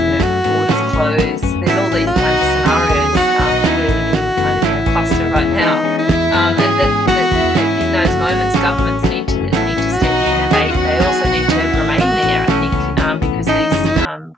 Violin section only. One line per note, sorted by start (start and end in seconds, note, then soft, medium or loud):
2.16 2.62 D#4 loud
2.16 2.62 D#5 loud
2.66 3.12 G#4 loud
2.66 3.12 G#5 loud
3.15 3.34 F#4 loud
3.15 3.34 F#5 loud
3.39 3.85 D#4 loud
3.39 3.85 D#5 loud
6.09 6.55 E4 loud
6.09 6.55 E5 loud
6.58 7.04 G#4 medium
6.58 7.04 G#5 loud
7.07 7.26 F#4 loud
7.07 7.26 F#5 loud
7.31 7.77 E4 loud
7.31 7.77 E5 loud
10.01 10.48 D#4 loud
10.01 10.47 D#5 loud
10.51 10.97 F#4 loud
10.51 10.97 F#5 loud
10.99 11.19 G#4 loud
10.99 11.19 G#5 loud
11.24 11.71 F#4 loud
11.24 11.71 F#5 loud
13.95 14.05 E4 loud
13.95 14.05 E5 loud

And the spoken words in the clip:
you know, borders close. There's all these kinds of scenarios um, that we're living kind of in a cluster right now. Um, and that, that, that in those moments, governments need to need to step in, and they they also need to remain there. I think um, because these um,